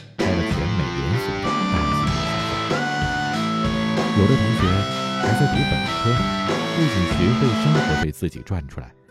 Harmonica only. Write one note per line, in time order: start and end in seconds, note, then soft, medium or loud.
1.44 2.06 D5 medium
2.04 2.69 E5 loud
2.69 3.37 F#5 loud
3.35 3.66 E5 loud
3.65 3.96 C#5 medium
3.96 4.55 C#5 medium
4.60 5.24 E5 loud
5.23 5.54 F#5 loud
5.55 5.84 G5 loud
5.88 6.51 E5 loud
6.50 7.14 C#5 loud
7.12 7.79 E5 loud
7.77 8.03 F#5 loud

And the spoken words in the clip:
开了全美连锁的大型旅行社。有的同学还在读本科呢，不仅学费、生活费自己赚出来，